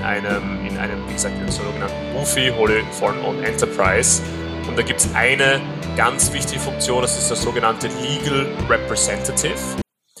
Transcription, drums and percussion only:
0.30 snare, closed hi-hat
0.70 closed hi-hat
1.09 closed hi-hat
1.48 kick, crash
1.88 ride
2.27 ride
2.66 kick, snare, ride
3.07 ride
3.46 ride
3.85 kick, ride
4.25 ride
4.64 ride
5.03 kick, snare, ride
5.43 ride
5.82 ride
6.21 kick, ride
6.63 ride
7.02 ride
7.41 kick, snare, ride
7.81 ride
8.20 ride
8.59 kick, ride
8.98 ride
9.39 ride
9.78 kick, snare, ride

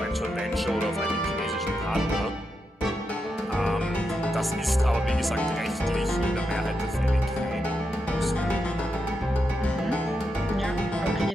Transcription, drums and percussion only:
0.11 high bongo, high conga
0.25 high bongo, high conga, high timbale
0.38 high bongo, high conga, high timbale, claves
0.53 high bongo, low bongo, high conga
0.67 high conga, high timbale
0.81 high bongo, high conga, high timbale, claves
0.96 high conga
1.09 high bongo, high conga, high timbale
1.24 high conga, low conga, high timbale, claves
1.38 high bongo, high conga
1.53 high conga, high timbale
1.67 high bongo, low bongo, high conga, high timbale, claves
1.81 high conga
1.95 low bongo, high conga, high timbale, claves
2.09 low bongo, high conga, high timbale, claves
2.81 low bongo, high conga, high timbale, claves
3.09 cowbell, high conga, low agogo, claves
3.24 high conga
3.38 cowbell, high conga, low agogo
3.52 cowbell, high conga, low conga, low agogo, claves
3.66 cowbell, high conga, low conga
3.81 high conga, low agogo
3.95 cowbell, high conga, low agogo, claves
4.09 high conga
4.23 cowbell, high conga, low agogo
4.38 high conga, low agogo
4.52 cowbell, high conga, low agogo, claves
4.67 high conga
4.80 cowbell, high conga, low agogo
4.94 cowbell, high conga, low agogo, claves
5.08 cowbell, high conga
5.23 high conga, low agogo
5.37 cowbell, high conga, low agogo, claves
5.52 high conga
5.66 cowbell, high conga, low agogo
5.80 cowbell, high conga, low conga, low agogo, claves
5.94 cowbell, high conga
6.09 high conga, low agogo
6.23 cowbell, high conga, low timbale, low agogo, claves
6.37 high conga
6.51 cowbell, high conga, low agogo
6.65 high conga, low agogo
6.79 cowbell, high conga, low agogo, claves
6.94 high conga
7.08 cowbell, high conga, low agogo
7.22 cowbell, high conga, low agogo, claves
7.36 cowbell, high conga, low timbale
7.51 high conga, low agogo
7.64 cowbell, high conga, low agogo, claves
7.79 high conga
7.93 cowbell, high conga, low agogo
8.08 cowbell, high conga, low conga, low agogo, claves
8.22 cowbell, high conga, low conga
8.36 low agogo
8.50 cowbell, high conga, low timbale, low agogo, claves
8.65 high conga
8.78 cowbell, high conga, low agogo
8.93 high conga, low agogo
9.07 cowbell, high conga, low agogo, claves
9.22 high conga
9.36 cowbell, low agogo
9.49 cowbell, high conga, low agogo, claves
9.64 cowbell, high conga
9.78 high conga, low agogo
9.92 cowbell, high conga, low agogo, claves
10.07 high conga
10.21 cowbell, high conga, low agogo
10.35 cowbell, high conga, low conga, low agogo, claves
10.49 cowbell, high conga, low conga
10.63 high conga, low agogo
10.77 cowbell, high conga, low agogo, claves
10.92 high conga
11.06 cowbell, high conga, high timbale, claves
11.20 cowbell, high conga, high timbale, claves

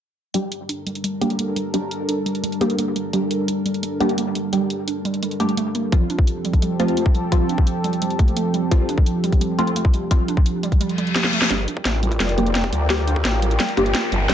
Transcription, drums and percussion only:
0.34 closed hi-hat
0.52 closed hi-hat
0.69 closed hi-hat
0.87 closed hi-hat
0.95 closed hi-hat
1.04 closed hi-hat
1.22 closed hi-hat
1.30 closed hi-hat
1.39 closed hi-hat
1.56 closed hi-hat
1.74 closed hi-hat
1.91 closed hi-hat
2.09 closed hi-hat
2.26 closed hi-hat
2.35 closed hi-hat
2.44 closed hi-hat
2.52 closed hi-hat
2.61 closed hi-hat
2.70 closed hi-hat
2.79 closed hi-hat
2.96 closed hi-hat
3.13 closed hi-hat
3.31 closed hi-hat
3.48 closed hi-hat
3.66 closed hi-hat
3.74 closed hi-hat
3.83 closed hi-hat
4.01 closed hi-hat
4.09 closed hi-hat
4.18 closed hi-hat
4.35 closed hi-hat
4.53 closed hi-hat
4.70 closed hi-hat
4.88 closed hi-hat
5.05 closed hi-hat
5.14 closed hi-hat
5.23 closed hi-hat
5.31 closed hi-hat
5.40 closed hi-hat
5.49 closed hi-hat
5.57 closed hi-hat
5.75 closed hi-hat
5.92 kick, closed hi-hat
6.10 closed hi-hat
6.19 kick
6.27 closed hi-hat
6.45 closed hi-hat
6.53 kick, closed hi-hat
6.62 closed hi-hat
6.80 closed hi-hat
6.88 closed hi-hat
6.97 closed hi-hat
7.06 kick
7.15 closed hi-hat
7.32 kick, closed hi-hat
7.49 closed hi-hat
7.58 kick
7.67 closed hi-hat
7.84 closed hi-hat
7.93 closed hi-hat
8.02 closed hi-hat
8.10 closed hi-hat
8.19 kick, closed hi-hat
8.28 closed hi-hat
8.37 closed hi-hat
8.54 closed hi-hat
8.71 kick, closed hi-hat
8.89 closed hi-hat
8.98 kick
9.06 closed hi-hat
9.24 closed hi-hat
9.32 kick, closed hi-hat
9.41 closed hi-hat
9.59 closed hi-hat
9.67 closed hi-hat
9.76 closed hi-hat
9.85 kick
9.94 closed hi-hat
10.11 kick, closed hi-hat
10.28 closed hi-hat
10.37 kick
10.46 closed hi-hat
10.63 closed hi-hat
10.72 kick, closed hi-hat
10.81 closed hi-hat
10.89 closed hi-hat
10.98 closed hi-hat
11.07 closed hi-hat
11.16 snare, closed hi-hat
11.24 snare
11.33 closed hi-hat
11.42 snare
11.50 kick, snare, closed hi-hat
11.68 closed hi-hat
11.77 kick
11.85 snare, closed hi-hat
12.03 closed hi-hat
12.12 kick, closed hi-hat
12.20 snare, closed hi-hat
12.29 closed hi-hat
12.38 closed hi-hat
12.46 closed hi-hat
12.55 snare, closed hi-hat
12.64 kick
12.73 closed hi-hat
12.90 kick, snare, closed hi-hat
13.08 closed hi-hat
13.16 kick
13.25 snare, closed hi-hat
13.42 closed hi-hat
13.51 closed hi-hat
13.60 snare, closed hi-hat
13.69 closed hi-hat
13.77 kick, closed hi-hat
13.86 closed hi-hat
13.95 snare, closed hi-hat
14.12 closed hi-hat
14.29 kick, snare, closed hi-hat

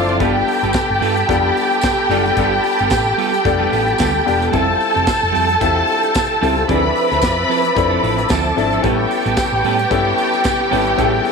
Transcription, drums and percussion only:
0.09 closed hi-hat
0.20 kick, closed hi-hat
0.48 open hi-hat
0.64 closed hi-hat
0.73 kick, snare, closed hi-hat, tambourine
1.02 open hi-hat
1.17 closed hi-hat
1.29 kick, closed hi-hat
1.57 open hi-hat
1.72 closed hi-hat
1.81 kick, snare, closed hi-hat, tambourine
2.10 snare, open hi-hat
2.26 closed hi-hat
2.37 kick, closed hi-hat
2.64 open hi-hat
2.80 closed hi-hat
2.90 kick, snare, closed hi-hat, tambourine
3.19 open hi-hat
3.34 closed hi-hat
3.45 kick, closed hi-hat
3.73 open hi-hat
3.88 closed hi-hat
3.98 kick, snare, closed hi-hat, tambourine
4.27 snare, open hi-hat
4.42 closed hi-hat
4.53 kick, closed hi-hat
4.80 open hi-hat
4.97 closed hi-hat
5.07 kick, snare, closed hi-hat, tambourine
5.35 open hi-hat
5.49 closed hi-hat
5.61 kick, closed hi-hat
5.87 open hi-hat
6.03 closed hi-hat
6.14 kick, snare, closed hi-hat, tambourine
6.42 snare, open hi-hat
6.58 closed hi-hat
6.69 kick, closed hi-hat
6.96 open hi-hat
7.12 closed hi-hat
7.22 kick, snare, closed hi-hat, tambourine
7.51 open hi-hat
7.65 closed hi-hat
7.77 kick, closed hi-hat
8.04 open hi-hat
8.18 closed hi-hat
8.29 kick, snare, closed hi-hat, tambourine
8.57 snare, open hi-hat
8.72 closed hi-hat
8.84 kick, closed hi-hat
9.11 open hi-hat
9.26 closed hi-hat
9.37 kick, snare, closed hi-hat, tambourine
9.65 open hi-hat
9.79 closed hi-hat
9.91 kick, closed hi-hat
10.18 open hi-hat
10.33 closed hi-hat
10.44 kick, snare, closed hi-hat, tambourine
10.73 open hi-hat
10.87 closed hi-hat
10.99 kick, closed hi-hat
11.25 open hi-hat

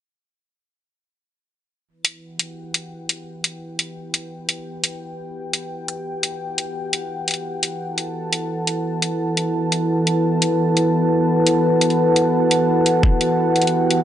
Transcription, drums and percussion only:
2.05 closed hi-hat
2.39 closed hi-hat
2.74 closed hi-hat
3.09 closed hi-hat
3.44 closed hi-hat
3.79 closed hi-hat
4.14 closed hi-hat
4.49 closed hi-hat
4.84 closed hi-hat
5.53 closed hi-hat
5.88 closed hi-hat
6.23 closed hi-hat
6.58 closed hi-hat
6.93 closed hi-hat
7.28 closed hi-hat
7.31 closed hi-hat
7.34 closed hi-hat
7.63 closed hi-hat
7.98 closed hi-hat
8.33 closed hi-hat
8.67 closed hi-hat
9.02 closed hi-hat
9.37 closed hi-hat
9.72 closed hi-hat
10.07 closed hi-hat
10.42 closed hi-hat
10.77 closed hi-hat
11.47 closed hi-hat
11.81 closed hi-hat
11.90 closed hi-hat
12.16 closed hi-hat
12.51 closed hi-hat
12.86 closed hi-hat
13.03 kick
13.21 closed hi-hat
13.56 closed hi-hat
13.62 closed hi-hat
13.67 closed hi-hat
13.91 closed hi-hat

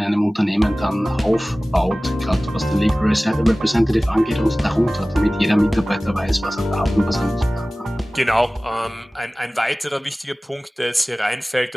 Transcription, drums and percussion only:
0.62 kick, closed hi-hat
0.77 closed hi-hat
0.91 closed hi-hat
1.05 closed hi-hat
1.19 kick, snare, clap
1.47 closed hi-hat
1.63 closed hi-hat
1.75 kick, closed hi-hat
2.04 snare, closed hi-hat
2.19 closed hi-hat
2.33 kick, snare, clap
2.49 closed hi-hat
2.61 open hi-hat
2.75 closed hi-hat
2.89 kick, closed hi-hat
3.18 closed hi-hat
3.33 closed hi-hat
3.46 kick, snare, clap
3.74 closed hi-hat
3.89 closed hi-hat
4.02 kick, closed hi-hat
4.17 closed hi-hat
4.31 snare, closed hi-hat
4.46 closed hi-hat
4.59 kick, snare, clap
4.75 closed hi-hat
4.88 open hi-hat
5.03 closed hi-hat
5.16 kick, closed hi-hat
5.44 closed hi-hat
5.59 closed hi-hat
5.73 kick, snare, clap
5.87 closed hi-hat
6.00 closed hi-hat
6.16 closed hi-hat
6.28 kick, closed hi-hat
6.44 closed hi-hat
6.58 snare, closed hi-hat
6.73 closed hi-hat
6.86 kick, snare, clap
7.01 closed hi-hat
7.14 open hi-hat
7.29 closed hi-hat
7.42 kick, closed hi-hat
7.57 closed hi-hat
7.71 closed hi-hat
7.86 closed hi-hat
7.99 kick, snare, clap
8.14 closed hi-hat
8.27 closed hi-hat
8.43 closed hi-hat
8.55 kick, closed hi-hat
8.84 snare, closed hi-hat
8.99 closed hi-hat
9.12 kick, snare
9.42 snare
9.57 snare

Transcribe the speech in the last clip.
einem Unternehmen dann aufbaut, gerade was den Legal Representative angeht und darunter, damit jeder Mitarbeiter weiß, was er darf und was er nicht darf. Genau. Ähm, ein, ein weiterer wichtiger Punkt, der jetzt hier reinfällt,